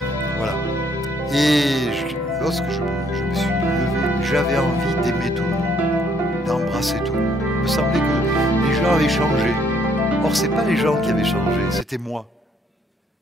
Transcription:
Already playing: C2 E3 B3 C4 E4 B4
0.00 D3
0.12 D5
0.18 B4
0.25 E3
0.39 E5
0.47 B4
0.51 G4
0.65 B3 E4 C5
0.74 B4
0.92 G4
1.02 B4
1.19 C5 G5
1.30 B4 E5
1.46 D3 D4
1.59 B4 D5
1.73 G4
1.86 C4 E4 B4 G5
2.01 B3
2.14 D3 B4
2.27 C2 G4 B4 E5
2.41 F3 E4
2.54 B4 F5
2.68 G4
2.81 B3 F4 B4 D5
3.09 G4 B4
3.22 F3
3.35 G3 B4 D5 G5
3.49 F5
3.62 E3 E4
3.67 B4
3.76 E5
3.90 G4
3.94 B4
4.03 D4 F4 G5
4.17 B3
4.23 B4
4.30 E3 B4
4.44 E5
4.51 B4
4.57 F3 E4
4.71 F5
4.78 B4
4.84 G4
4.98 B3 F4 D5
5.06 B4
5.25 G4
5.35 F3 B4
5.52 G3 D5 G5
5.63 B4 F5
5.78 E3 E4
5.90 B4 E5
6.06 G4
6.17 D4 F4 B4 G5
6.32 B3
6.45 E3 B4
6.59 C2 G4 A4 D5
6.73 E3 D4
6.87 G4 E5
7.00 G4
7.14 A3 E4 G4 C5
7.40 C4 G4 A4
7.54 E3
7.68 G3 G4 C5 G5
7.81 E5
7.95 D3 D4
7.99 G4
8.08 E3 D5
8.22 G4
8.27 G4
8.35 C4 E4 G5
8.49 A3
8.55 G4
8.62 D3 A4
8.76 D5
8.83 G4
8.89 E3 D4
9.03 E5
9.11 G4
9.16 G4
9.30 A3 E4 C5
9.39 G4
9.57 C4 G4 A4
9.68 E3 G4
9.84 G3 C5 G5
9.96 G4 E5
10.11 D3 D4
10.23 E3 G4 D5
10.39 G4
10.51 C4 E4 G4 G5
10.65 A3
10.79 D3 A4
10.92 C2 F4 B4 E5 F5
11.06 F3 E4
11.19 F4 F5
11.33 D4 G4
11.46 B3 F4 D5
11.50 F4
11.73 D4 G4 B4

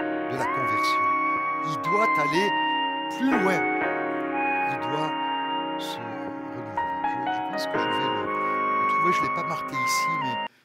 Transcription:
Already playing: D#1 D#3 F#3 C#4 D#4 F4 F#4 C#5 F#5
0.38 D#1 C#6
1.36 D#1
1.85 C6
2.34 A#5
3.27 G#5
3.31 D#3 C#4 D#4 F#4 G#4 F#5
3.81 D#1 D#3 D#4 F4 F#4 C#5
4.31 G#5
4.80 A#5
5.07 F#1
5.67 D#1
6.28 D#1
6.77 A#5
7.04 G#5
7.26 F#5
7.53 D#5
7.74 G#1 G#3 C4 D#4 F#4 A#4 A#5
8.24 G#1 C#6
9.23 G#1
9.72 C6
10.21 A#5

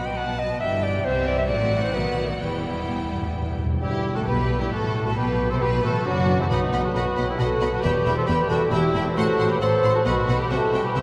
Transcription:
Already playing: B1 B2 F#3 B3 F#4 B5
0.06 G5
0.17 F#5 A5
0.39 D#5
0.60 G1 G2 E3 G3 G4 E5 G5
0.83 D5
1.04 C2 C3 E3 G3 C4 G4 C5 E5
1.27 D5
1.39 E5
1.49 A1 A2 F#3 A3 C4 F#4 D5 F#5
1.72 E3 G3
1.83 C5
1.93 B1 B2 D#3 F#3 B3 F#4 B4
2.29 F#4
2.40 E1 E2 E3 G3 B3 E4 G5
2.50 E2
2.57 E2
2.65 E2
2.73 E2
2.81 E2
2.88 E2
2.97 E2
3.04 E2
3.12 E2 G2
3.20 E2 A2
3.28 E2
3.35 E2 G2
3.42 E2
3.51 E2
3.59 E2
3.66 E2
3.74 E2
3.80 G1 G2 G3 E4 G4 G5
4.15 A2 A3 F#4 A4 A5
4.25 B1 B2 B3 G4 B4 B5
4.59 G2 G3 E4 G4 G5
4.71 A1 A2 A3 F#4 A4 A5
5.05 A2 A3 F#4 A4 A5
5.16 B1 B2 B3 G4 B4 B5
5.50 C3 C4 A4 C5 C6
5.60 B1 B2 B3 G4 B4 B5
5.83 A1 A2 A3 F#4 A4 A5
6.05 F#1 F#2 F#3 D4 F#4 F#5
6.39 E2 E3 C4 E4 E5
6.49 B1 B2 F#3 D#4 F#4 B4 D#5 F#5 B5
6.73 B1 B2 D#5 F#5 B5
6.83 F#4 A5
6.88 A4
6.94 B1 B2 F#4 D#5 F#5 B5
7.00 B4
7.17 B1 B2 D#5 F#5 B5
7.27 E4 G5
7.32 G4
7.38 B1 B2 F#4 D#5 F#5 A5 B5
7.42 A4
7.60 B1 B2 D#5 F#5 B5
7.71 F#4 A4 A5
7.82 E1 E2 G3 G4 B4 E5 G5 B5
8.06 E1 E2 E5 G5 B5
8.16 A4 C5 C6
8.26 E1 E2 G4 B4 B5
8.30 E5 G5
8.49 E1 E2 F#4 A4 E5 G5 A5 B5
8.69 E1 E2 E4 G4 G5 B5
8.74 E5 G5
8.94 E1 E2 E5 G5 B5
9.03 C4 E4 E5
9.13 A1 A2 F#3 F#4 A4 C5 A5 C6
9.18 F#5
9.38 A1 A2 F#5 C6
9.49 G4 B4 B5
9.61 A1 A2 A4 C5 F#5 C6
9.83 A1 A2 F#5 C6
9.94 F#4 A4 A5
10.05 B1 B2 D#3 F#4 B4 D#5 F#5 B5
10.28 B1 B2 D#5 F#5 B5
10.39 G4 B4 B5
10.50 C2 C3 E3 F#4 G4 A4 C5 E5 G5 A5
10.73 C2 C3 C5 E5 G5
10.84 G4 B4 B5
10.95 C2 C3 G4 C5 E5 G5 C6

